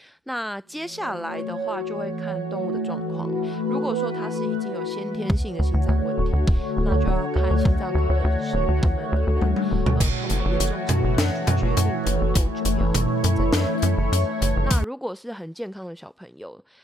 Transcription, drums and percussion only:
5.30 kick
6.48 kick
7.65 kick
8.83 kick
9.41 high tom
9.56 high tom
9.86 mid tom
10.00 kick, closed hi-hat, crash
10.30 closed hi-hat
10.60 closed hi-hat
10.89 closed hi-hat, mid tom
11.18 snare, closed hi-hat
11.47 closed hi-hat, mid tom
11.77 closed hi-hat
12.07 closed hi-hat
12.35 kick, closed hi-hat
12.65 closed hi-hat
12.94 closed hi-hat, mid tom
13.24 closed hi-hat
13.53 snare, closed hi-hat
13.82 closed hi-hat
14.13 closed hi-hat
14.42 closed hi-hat
14.71 kick, closed hi-hat

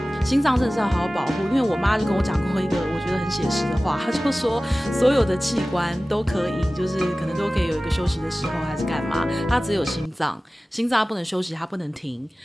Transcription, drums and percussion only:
0.08 high conga, shaker
0.21 kick, closed hi-hat, high conga, low conga, shaker
0.43 shaker
0.56 kick, closed hi-hat, shaker
0.79 shaker
0.91 kick, closed hi-hat, shaker
1.14 shaker
1.27 snare, closed hi-hat, shaker
1.51 high conga, shaker
1.64 closed hi-hat, low conga, shaker
1.86 kick, shaker
1.99 closed hi-hat, high conga, shaker
2.20 kick, shaker
2.34 kick, closed hi-hat, shaker
2.59 high conga, shaker
2.70 snare, closed hi-hat, low conga, shaker
2.95 high conga, shaker
3.07 closed hi-hat, high conga, low conga, shaker
3.30 shaker
3.42 closed hi-hat, shaker
3.66 shaker
3.77 kick, closed hi-hat, shaker
4.00 shaker
4.12 snare, closed hi-hat, shaker
4.37 high conga, shaker
4.49 open hi-hat, low conga, shaker
4.71 kick, shaker
4.85 closed hi-hat, high conga, shaker
5.07 shaker
5.20 kick, closed hi-hat, shaker
5.43 high conga, shaker
5.56 snare, closed hi-hat, low conga, shaker
5.79 high conga, shaker
5.93 closed hi-hat, high conga, low conga, shaker
6.14 shaker
6.27 kick, closed hi-hat, shaker
6.50 shaker
6.63 kick, closed hi-hat, shaker
6.86 shaker
6.99 cross-stick, closed hi-hat, shaker
7.22 high conga, shaker
7.35 closed hi-hat, low conga, shaker
7.57 kick, shaker
7.71 closed hi-hat, high conga, shaker
7.92 kick, shaker
8.06 kick, closed hi-hat, shaker
8.27 high conga, shaker
8.41 cross-stick, closed hi-hat, low conga, shaker
8.64 high conga, shaker
8.79 closed hi-hat, high conga, low conga, shaker
9.00 shaker
9.14 closed hi-hat, shaker
9.36 shaker
9.49 kick, closed hi-hat, shaker
9.72 shaker
9.85 cross-stick, closed hi-hat, shaker

